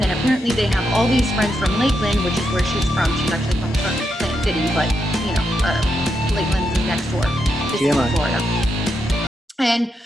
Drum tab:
CC |--------|--------|x-------|--------|
RD |xxxxxxxx|xxxxxxxx|-xxxxxxx|xxxxxxxx|
SD |--o---o-|--o---o-|--o---o-|--o---o-|
BD |o--o-o-o|oo-ooo-o|o--o-o-o|oo-ooo-o|

CC |--------|
RD |xxxxxxxx|
SD |--o---o-|
BD |o--o-o-o|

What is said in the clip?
then apparently they have all these friends from Lakeland which is where she's from. She's actually from Plant City but you know uh, Lakeland is next door. This is in Florida. And